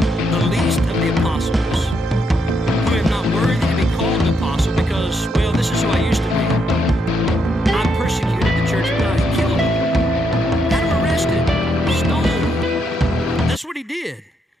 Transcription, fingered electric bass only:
0.00 0.63 A1 loud
0.78 1.12 A1 medium
1.16 2.19 A1 medium
2.30 3.67 A1 loud
3.82 4.17 A1 medium
4.22 5.24 A1 medium
5.36 6.73 A1 loud
6.90 7.23 A1 medium
7.27 7.95 A1 medium
8.04 8.20 B1 medium
8.23 8.39 A1 medium
8.42 9.79 A1 loud
9.95 10.63 A1 medium
10.71 11.05 F1 medium
11.10 12.47 E1 medium
13.01 13.57 E1 medium

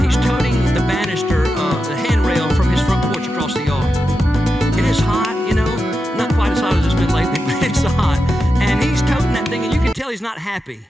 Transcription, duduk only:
0.07 0.16 B3 medium
0.14 0.47 D4 medium
0.45 0.53 F#4 medium
0.52 1.04 E4 loud
1.04 1.58 F#4 loud
1.57 2.11 E4 medium
2.10 2.56 D4 loud
2.56 2.64 D4 medium
2.62 3.94 B3 medium
4.20 4.69 D4 loud
4.72 5.26 E4 loud
5.24 5.71 F#4 loud
5.71 5.78 F#4 medium
5.76 6.31 E4 medium
6.29 6.84 D4 loud
6.82 8.14 C#4 medium
8.68 9.22 D4 loud
9.20 9.93 E4 loud

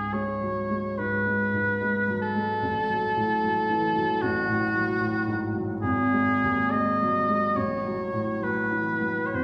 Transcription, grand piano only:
0.00 0.94 C#2 soft
0.00 0.30 G#2 soft
0.00 0.12 G#3 soft
0.12 0.59 G#3 soft
0.41 0.69 F#3 soft
0.70 1.14 G#3 soft
0.98 1.42 G#2 soft
1.26 1.70 G#3 soft
1.53 1.97 G#2 soft
1.81 2.24 G#3 soft
2.08 2.35 F#3 soft
2.35 2.62 G#3 soft
2.62 4.18 A1 soft
2.90 3.33 F#3 soft
3.16 3.59 A2 soft
3.44 3.85 F#3 soft
3.70 3.96 E3 soft
3.96 4.37 F#3 soft
4.22 5.78 A1 soft
4.48 4.90 A2 soft
4.75 5.16 F#3 soft
5.00 5.43 A2 soft
5.27 5.54 G#2 soft
5.55 5.82 F#3 soft
5.83 7.52 G#1 soft
6.12 6.60 G#3 soft
6.43 6.89 D#2 soft
6.73 7.17 G#3 soft
7.02 7.29 F#3 soft
7.29 7.56 G#3 soft
7.56 9.28 A1 soft
7.85 8.30 F#3 soft
8.13 8.59 A2 soft
8.42 8.89 F#3 soft
8.72 9.01 E3 soft
9.01 9.32 F#3 soft
9.34 9.44 G#1 soft

